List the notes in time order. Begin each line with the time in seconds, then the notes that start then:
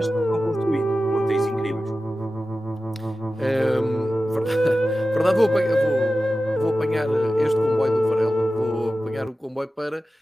Already playing: A2 B4
0.12 A4
0.54 G4
3.57 A4
4.44 B4
4.87 C5
6.56 A4